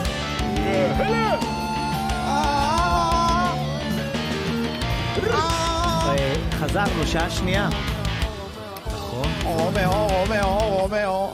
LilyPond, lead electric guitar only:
\new Staff \with { instrumentName = "Lead electric guitar" } { \time 4/4 \tempo 4 = 88 d''16 e''16 fis''16 g''16 fis''16 g''16 a''16 bes''16 a''8. g''16 fis''16 g''16 a''16 bes''16 | a''16 g''16 fis''16 e''16 fis''16 e''16 d''16 cis''16 dis''16 g'16 ais'16 dis''16 f''8. r16 | r1 | r1 | }